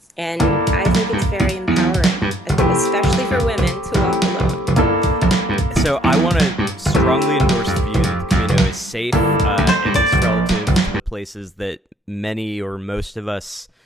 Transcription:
0.40 G1 A#3 D4 E4 A4, kick, closed hi-hat
0.67 kick, closed hi-hat
0.85 A#1, kick, closed hi-hat
0.95 muted slap bass stroke, snare, closed hi-hat
1.12 G2
1.22 kick, closed hi-hat
1.40 E2, kick, closed hi-hat
1.49 muted slap bass stroke, closed hi-hat
1.67 E2
1.76 snare, closed hi-hat
1.94 kick, closed hi-hat
2.04 snare, closed hi-hat
2.21 G2
2.31 closed hi-hat
2.49 G1, closed hi-hat
2.58 F1 A3 C4 E4 G4, kick, closed hi-hat
2.85 closed hi-hat
3.03 G1, kick, closed hi-hat
3.13 muted slap bass stroke, snare, closed hi-hat
3.30 F2
3.40 kick, closed hi-hat
3.58 F1, kick, closed hi-hat
3.67 closed hi-hat
3.85 muted slap bass stroke
3.94 A1 A3 C4 E4 G4, kick, snare, closed hi-hat
4.13 closed hi-hat
4.22 muted slap bass stroke, snare, closed hi-hat
4.40 F1, kick
4.49 closed hi-hat
4.67 F1, closed hi-hat
4.76 G1 A#3 D4 E4 A4, kick, closed hi-hat
5.03 kick, closed hi-hat
5.21 A#1, kick, closed hi-hat
5.31 muted slap bass stroke, snare, closed hi-hat
5.49 G2
5.58 kick, closed hi-hat
5.76 E2, kick, closed hi-hat
5.86 muted slap bass stroke, closed hi-hat
6.04 E2
6.13 snare, closed hi-hat
6.31 kick, closed hi-hat
6.40 snare, closed hi-hat
6.58 G2
6.67 closed hi-hat
6.85 G1, closed hi-hat
6.94 F1 A3 C4 E4 G4, kick, closed hi-hat
7.22 closed hi-hat
7.40 G1, kick, closed hi-hat
7.49 snare, closed hi-hat
7.67 F2
7.76 kick, closed hi-hat
7.94 F1, kick, closed hi-hat
8.03 F2, closed hi-hat
8.31 F2, kick, snare, closed hi-hat
8.49 F1, closed hi-hat
8.58 kick, snare
9.12 G1 A#3 D4 E4 A4, kick, closed hi-hat
9.40 kick, closed hi-hat
9.58 D2, kick, closed hi-hat
9.67 C5, muted slap bass stroke, snare, closed hi-hat
9.85 G2
9.94 D5, kick, closed hi-hat
10.12 G1, kick, closed hi-hat
10.22 A#1, closed hi-hat
10.49 snare, closed hi-hat
10.67 G1, kick, closed hi-hat
10.76 snare, closed hi-hat
10.94 G2

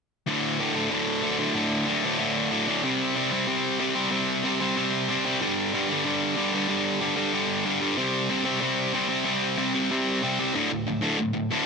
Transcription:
0.27 D2 A2 D3
0.60 D2 A2 D3
0.75 D2 A2 D3
0.90 D2 A2 D3
1.22 D2 A2 D3
1.39 D2 A2 D3
1.55 D2 A2 D3
1.86 D2 A2 D3
2.04 D2 A2 D3
2.19 D2 A2 D3
2.51 D2 A2 D3
2.67 D2 A2 D3
2.84 C3 G3 C4
3.15 C3 G3 C4
3.31 C3 G3 C4
3.47 C3 G3 C4
3.80 C3 G3 C4
3.95 C3 G3 C4
4.11 C3 G3 C4
4.44 C3 G3 C4
4.60 C3 G3 C4
4.76 C3 G3 C4
5.09 C3 G3 C4
5.26 C3 G3 C4
5.42 G2 D3 G3
5.74 G2 D3 G3
5.91 G2 D3 G3
6.05 G2 D3 G3
6.36 G2 D3 G3
6.53 G2 D3 G3
6.69 G2 D3 G3
7.01 G2 D3 G3
7.16 G2 D3 G3
7.33 G2 D3 G3
7.65 G2 D3 G3
7.81 G2 D3 G3
7.98 C3 G3 C4
8.30 C3 G3 C4
8.45 C3 G3 C4
8.60 C3 G3 C4
8.93 C3 G3 C4
9.09 C3 G3 C4
9.25 C3 G3 C4
9.57 C3 G3 C4
9.74 C3 G3 C4
9.91 C3 G3 C4
10.23 C3 G3 C4
10.40 C3 G3 C4
10.54 D2 A2 D3
10.71 D2 A2
10.87 D2 A2
11.01 D2 A2 D3
11.19 D2 A2
11.33 D2 A2
11.51 D2 A2 D3

